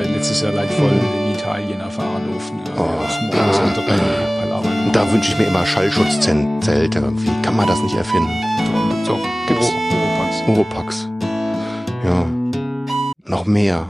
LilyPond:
<<
  \new Staff \with { instrumentName = "Fiddle" } { \time 4/4 \key d \major \tempo 4 = 91 d''2.~ d''8 r8 | r8 f''8 f''8 f''8 d''4 f''8 f''8~ | f''4 fis''8 r2 b''8 | r16 b''16 fis''16 a''16 fis''16 b'16 e''16 b'16 fis'8 a'4.~ |
a'8 r2. b''8 | }
  \new Staff \with { instrumentName = "Steel-string acoustic guitar" } { \time 4/4 \key d \major << { r4 <d a d' fis'>8 <d' fis'>8 r4 <d a d' fis'>8 <d' fis'>8 | r4 <d a d' fis'>8 <d' fis'>8 r4 <d a d' fis'>8 <d' fis'>8 | r4 <d a d' fis'>4 r4 <d a d' fis'>8 <d' fis'>8 | r4 <e a cis' e'>8 <cis' e'>8 r4 <e a cis' e'>8 <cis' e'>8 |
r4 <e a cis' e'>8 <cis' e'>8 r2 | } \\ { d2 a,2 | d2 a,2 | d2 a,2 | a,2 e,2 |
a,2 b,4 cis4 | } >> }
>>